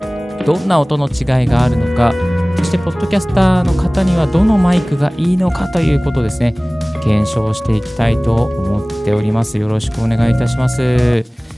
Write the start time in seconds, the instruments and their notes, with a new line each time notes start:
Already playing: fingered electric bass G#1, horn section D#3 B3 G#4, fm electric piano G#3 D#4 F#4 B4, flugelhorn D#5
0.02 closed hi-hat
0.38 snare, closed hi-hat
0.74 closed hi-hat
1.10 kick, closed hi-hat
1.44 fingered electric bass D#2, horn section A#2 C#3 F#4, fm electric piano D#3 C#4, kick, closed hi-hat
1.48 fm electric piano F#4 F5, flugelhorn B4
1.83 closed hi-hat
2.20 fingered electric bass F2, closed hi-hat
2.56 flugelhorn A#4, snare, closed hi-hat
2.93 flugelhorn G#4, closed hi-hat
3.13 flugelhorn G#4
3.29 fingered electric bass B1, flugelhorn F#4, kick, closed hi-hat
3.62 fingered electric bass C#2, fm electric piano C#3 B3 D#4, horn section F3 D#4 G#4, kick, closed hi-hat
3.67 flugelhorn F4, fm electric piano F4 A#4
4.01 closed hi-hat
4.33 flugelhorn A#4, kick
4.38 flugelhorn G#4, closed hi-hat
4.75 snare, closed hi-hat
5.11 closed hi-hat
5.47 flugelhorn F5, kick, closed hi-hat
5.80 fingered electric bass C#2, fm electric piano C#3 B3, kick, closed hi-hat
5.85 fm electric piano F4 C#5
6.19 closed hi-hat
6.56 fingered electric bass D#2, flugelhorn D#5, closed hi-hat
6.93 flugelhorn C#5, cross-stick, closed hi-hat
7.29 closed hi-hat
7.65 fingered electric bass B1, flugelhorn B4, kick, closed hi-hat
7.98 fm electric piano C#3 B3, kick, closed hi-hat
8.02 fingered electric bass C#2, fm electric piano F4 G#4, flugelhorn C#5
8.37 closed hi-hat
8.74 flugelhorn G#4, closed hi-hat
9.11 cross-stick, closed hi-hat
9.47 closed hi-hat
9.83 kick, closed hi-hat
9.87 flugelhorn F5
10.17 fingered electric bass B1, fm electric piano B2 A#3, kick, closed hi-hat
10.22 fm electric piano D#4 C5
10.30 fm electric piano C#5
10.55 closed hi-hat
10.93 fingered electric bass C#2, flugelhorn D#5, closed hi-hat